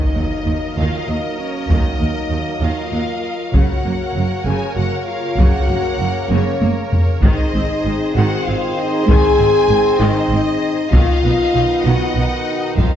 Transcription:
Already playing: D#3 F#3 A#3 D#4 A#4 D#5, impact
0.15 D#2 F#3
0.46 D#2 D#3
0.77 D#2 D#3 F4 F5
1.07 D#2 F#3 D#4 D#5
1.39 C#4 C#5
1.68 D#2 D#3 D#4 D#5, taiko
2.00 D#2 F#3
2.29 D#2 D#3
2.60 D#2 D#3 F4 F5
2.92 D#2 F#3
3.53 F#1 F#2 C#3 A#3 F#4 A#4 C#5 F#5, taiko
3.84 F#1 F#2 A#3
4.14 F#1 F#2 F#3
4.45 F#1 F#2 C#3 G#4 G#5
4.75 F#1 F#2 A#3 F#4 F#5
5.06 F4 F5
5.37 F#1 F#2 C#3 F#4 F#5, taiko
5.68 F#1 F#2 A#3
5.99 F#1 F#2 F#3
6.30 F#1 F#2 C#3 C#4 C#5, taiko high
6.61 F#1 F#2 A#3, taiko high
6.92 taiko low
7.22 G#1 G#2 D#3 C4 D#4 G#4 C5 D#5, taiko
7.54 G#1 G#2 C4
7.85 G#1 G#2 G#3
8.15 G#1 G#2 D#3 F#4 F#5
8.46 G#1 G#2 C4 F4 F5
8.78 D#4 D#5
9.06 G#1 G#2 D#3 G#4 G#5, taiko
9.39 G#1 G#2 C4
9.70 G#1 G#2 G#3
10.00 G#1 G#2 D#3 D#4 D#5
10.30 G#1 G#2 C4
10.92 B1 B2 D#3 B3 D#4 F4 D#5 F5, taiko
11.23 B1 B2 B3
11.54 B1 B2 F#3
11.84 B1 B2 D#3 F#4 F#5
12.14 B1 B2 B3
12.76 F1 F2 D#3 A3 F4 C5 F5, taiko

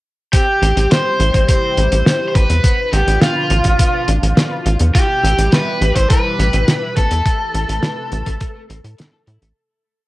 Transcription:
0.33 C3 E3 G3 C4 E4 G4, kick, closed hi-hat
0.62 A1 C4, closed hi-hat
0.76 A1 C4, closed hi-hat
0.91 G4 C5, snare, closed hi-hat
1.05 C5
1.20 A1, closed hi-hat
1.34 A1 C4, kick, closed hi-hat
1.49 C4 C5, kick, closed hi-hat
1.63 C4
1.77 A1 E4, closed hi-hat
1.92 A1, closed hi-hat
2.06 G4, snare, closed hi-hat
2.21 C5
2.28 C5
2.35 A1 G4 B4, kick, closed hi-hat
2.50 E2 C4, closed hi-hat
2.64 B2 D3 F3 B3 D4 F4, kick, closed hi-hat
2.93 A1 B3 G4, closed hi-hat
3.07 A1 B3, closed hi-hat
3.22 F4, snare, closed hi-hat
3.36 B4
3.50 A1, closed hi-hat
3.64 A1 B3, kick, closed hi-hat
3.79 B3, kick, closed hi-hat
3.94 B3
4.08 A1 D4, closed hi-hat
4.23 A1, closed hi-hat
4.37 F4, snare, closed hi-hat
4.51 B4
4.66 A1 F4, closed hi-hat
4.79 E2 B3, closed hi-hat
4.95 E3 G3 E4 G4, kick, closed hi-hat
5.24 A1 E3, closed hi-hat
5.38 A1 E3, closed hi-hat
5.52 B3 B4, snare, closed hi-hat
5.67 E4
5.81 A1, closed hi-hat
5.96 A1 E3 C5, kick, closed hi-hat
6.10 E3 B4, kick, closed hi-hat
6.25 E3
6.39 A1 G3, closed hi-hat
6.53 A1, closed hi-hat
6.68 B3, snare, closed hi-hat
6.82 E4
6.97 A1 B3 A4, kick, closed hi-hat
7.11 E2 E3, closed hi-hat
7.26 C3 A3 B4, kick, closed hi-hat
7.54 A1 A3, closed hi-hat
7.69 A1 A3, closed hi-hat
7.83 E4, snare, closed hi-hat
7.98 A4
8.12 A1, closed hi-hat
8.26 A1 A3, kick, closed hi-hat
8.41 A3, kick, closed hi-hat
8.55 A3
8.70 A1 C4, closed hi-hat
8.84 A2, closed hi-hat
8.98 E4, snare, closed hi-hat
9.13 A4
9.27 A2 E4, closed hi-hat
9.42 A1 A3, closed hi-hat

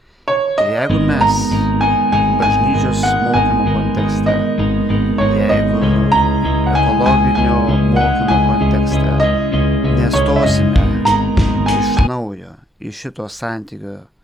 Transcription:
0.28 C#5
0.58 D#5
0.90 G#1 G#3 B3 D#4 A#4
1.20 G#1 G#3 B3 D#4 A#4 A#5
1.51 G#1 G#3 B3 D#4 A#4
1.81 G#3 B3 D#4 A#4 G#5
2.12 G#1 G#3 B3 D#4 A#4 G#5
2.42 G#1 G#3 B3 D#4 A#4 G#5
2.73 G#1 G#3 B3 D#4 A#4
3.03 G#3 B3 D#4 A#4 F#5
3.34 G#1 G#3 B3 D#4 A#4 G#5
3.65 G#1 G#3 B3 D#4 A#4
3.96 G#1 G#3 B3 D#4 A#4
4.26 G#3 B3 D#4 A#4 D#5
4.58 G#1 G#3 B3 D#4 A#4
4.89 G#1 G#3 B3 D#4 A#4
5.18 G#1 G#3 B3 D#4 A#4 C#5
5.49 G#1 G#3 B3 D#4 A#4 D#5
5.81 C#2 C#3 G#3 C#4 E4 G#4 D#5
6.12 C#2 C#3 G#3 C#4 E4 G#4 D#5 A#5
6.43 C#2 C#3 G#3 C#4 E4 G#4 D#5
6.66 F#5
6.74 C#3 G#3 C#4 E4 G#4 D#5 G#5
7.05 C#2 C#3 G#3 C#4 E4 G#4 D#5 G#5
7.35 C#2 C#3 G#3 C#4 E4 G#4 D#5 G#5
7.67 C#2 C#3 G#3 C#4 E4 G#4 D#5
7.96 C#3 G#3 C#4 E4 F#5
8.01 G#4 D#5
8.28 C#2 C#3 G#3 C#4 E4 G#4 D#5 G#5
8.59 C#2 C#3 G#3 C#4 E4 G#4 D#5
8.90 C#2 C#3 G#3 C#4 E4 G#4 D#5
9.20 C#3 G#3 C#4 E4 D#5
9.24 G#4 D#5
9.51 C#2 C#3 G#3 C#4 E4 G#4 D#5
9.83 C#2 C#3 G#3 C#4 E4 G#4 D#5
10.12 C#2 C#3 G#3 C#4 E4 G#4 C#5 D#5
10.36 E5
10.42 F#1 C#3 G#3 C#4 E4 G#4 D#5
10.47 D#5
10.76 G#1 G#3 B3 D#4 A#4, kick
11.05 G#1 G#3 B3 D#4 A#4 A#5, closed hi-hat
11.37 G#1 G#3 B3 D#4 A#4, kick, snare
11.66 G#3 B3 D#4 A#4 G#5, closed hi-hat
11.97 G#1 G#3 B3 D#4 A#4 G#5, kick

